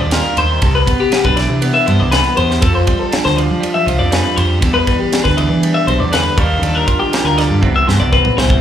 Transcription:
Already playing: D#3 G3 D4 F4
0.00 D#2 D5
0.11 F4 A#4, snare, ride
0.37 D#2 D#3 C5, ride
0.62 C2 C3 A4, kick, ride
0.75 B4
0.86 B3, kick, ride
1.00 G4
1.11 B3, snare, ride
1.24 B1 D4 B4, kick
1.36 E3 D5, snare, ride
1.50 C3
1.62 B3, ride
1.74 E5
1.86 G2 E3 C5, ride
2.00 C2 D5
2.11 B3 B4, snare, ride
2.36 E2 G4 C5, ride
2.51 snare
2.61 F2 A4, kick, ride
2.75 C5
2.87 G3, kick, ride
2.99 A4
3.12 D4, snare, ride
3.25 D2 C5, snare
3.36 F3 D5, ride
3.51 F3
3.61 G3, ride
3.74 E5
3.86 C2 F3 C5, ride
3.99 F2 D5
4.11 G3 B4, snare, ride
4.36 F2 G4 C5, ride
4.61 E2 A4, kick, ride
4.74 B4
4.87 G3, kick, ride
4.99 G4
5.12 D4, snare, ride
5.24 D2 B4, kick, snare
5.37 E3 D5, ride
5.49 E3
5.63 G3, ride
5.74 E5
5.87 B1 C3 C5, ride
6.00 E2 D5
6.12 D3 B4, snare, ride
6.37 D#2 D#3 G3 D4 F4 C5, kick, ride
6.62 D#2 D4 A4, ride
6.75 A#4
6.87 F4, kick, ride
7.00 G4
7.11 D#3, snare, ride
7.24 D2 A#4
7.37 D3 D5, snare, ride
7.50 G2
7.61 C2 C3 E3 B3 C4, kick
7.76 E5
7.87 G2 B3 C5, snare
8.00 C2 D5
8.12 C4 B4, kick
8.25 mid tom
8.37 C2 E3 C5, snare
8.50 kick

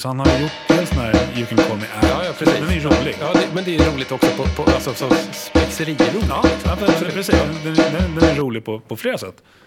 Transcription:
0.25 kick, snare, crash, tambourine
0.47 ride, tambourine
0.69 snare, ride, tambourine
0.91 kick, ride, tambourine
1.13 kick, snare, ride, tambourine
1.35 ride, tambourine
1.57 snare, ride, tambourine
1.80 ride, tambourine
2.02 kick, snare, ride, tambourine
2.23 ride, tambourine
2.45 snare, ride, tambourine
2.69 kick, ride, tambourine
2.90 kick, snare, ride, tambourine
3.12 ride, tambourine
3.23 snare
3.34 snare, ride, tambourine
3.57 ride, tambourine
3.67 ride
3.78 kick, snare, ride, tambourine
4.00 ride, tambourine
4.21 snare, ride, tambourine
4.45 kick, ride, tambourine
4.67 kick, snare, ride, tambourine
4.88 ride, tambourine
5.00 snare
5.10 snare, ride, tambourine
5.33 ride, tambourine
5.55 kick, snare, ride, tambourine
5.76 ride, tambourine
5.98 snare, ride, tambourine
6.22 kick, ride, tambourine
6.42 kick, snare, ride, tambourine
6.64 kick, ride, tambourine
6.77 snare
6.86 snare, ride, tambourine
7.09 ride, tambourine
7.21 ride
7.31 kick, snare, ride, tambourine
7.52 ride, tambourine
7.66 ride
7.75 snare, ride, tambourine
7.98 kick, ride, tambourine
8.20 kick, snare, ride, tambourine

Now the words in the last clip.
Så han har gjort dels den här You can call me Al. Ja, ja som är- precis. Den är ju rolig. Ja, det, men det är roligt också på, på, alltså, som spexeri-rolig. Ja, liksom. absolut, precis. Ja. Den, den, den är rolig på, på flera sätt.